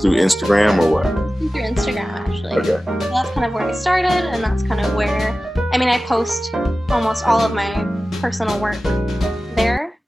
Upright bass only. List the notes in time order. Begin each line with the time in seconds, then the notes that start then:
0.07 D#2
0.92 F2
1.04 C#2
1.17 C2
1.90 F#2
2.26 F2
3.36 C#2
4.46 C2
5.42 muted upright bass stroke
5.55 E2
6.65 D#2
7.75 F#2
8.47 A#1
8.84 B1
9.21 D#2
9.57 C#2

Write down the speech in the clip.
through Instagram or what? Through Instagram, actually. Okay. That's kind of where I started, and that's kind of where I mean I post almost all of my personal work there.